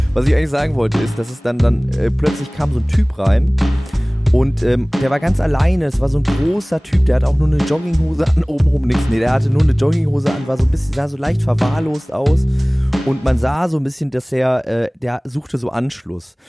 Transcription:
Already playing: upright bass G1
0.26 kick, closed hi-hat
0.58 upright bass A1, closed hi-hat, shaker
0.92 snare, clap, closed hi-hat
1.28 shaker
1.60 upright bass C2, kick, closed hi-hat
1.92 shaker
2.26 snare, clap, closed hi-hat
2.60 upright bass D2, shaker
2.93 kick, closed hi-hat
3.25 upright bass C2, kick, shaker
3.58 snare, clap, closed hi-hat
3.93 upright bass A1, shaker
4.26 kick, closed hi-hat
4.59 shaker
4.93 snare, clap, closed hi-hat
5.27 upright bass G1, shaker
5.60 kick, closed hi-hat
5.92 upright bass A1, shaker
6.25 snare, clap, closed hi-hat
6.61 shaker
6.93 upright bass C2, kick, closed hi-hat
7.26 shaker
7.59 snare, clap, closed hi-hat
7.93 upright bass D2, shaker
8.26 kick, closed hi-hat
8.58 upright bass C2, kick, shaker
8.92 snare, clap, closed hi-hat
9.26 upright bass A1, shaker
9.60 kick, closed hi-hat
9.92 closed hi-hat, shaker
10.26 snare, clap, closed hi-hat
10.59 upright bass G1, kick, shaker
10.93 closed hi-hat
11.25 upright bass A1, closed hi-hat, shaker
11.58 snare, clap, closed hi-hat
11.94 shaker
12.26 upright bass C2, kick, closed hi-hat
12.59 shaker
12.93 snare, clap, closed hi-hat
13.27 upright bass D2, shaker

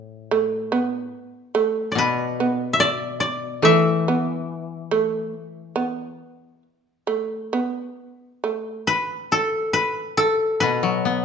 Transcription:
Already playing: koto A2 A4
0.31 shamisen A3
0.72 shamisen B3
1.55 shamisen A3
1.92 koto B2 D5
1.98 koto B4
2.40 shamisen B3
2.73 koto E5
2.80 koto D5
3.20 koto D5
3.62 koto E3 E5, shamisen A3
4.08 shamisen B3
4.91 shamisen A3
5.76 shamisen B3
5.85 koto D#5
6.39 koto D5
7.07 shamisen A3
7.53 shamisen B3
8.44 shamisen A3
8.87 koto B4
9.32 koto A4
9.73 koto B4
10.17 koto A4
10.60 koto B2 B4
10.83 koto F#3
11.05 koto B3

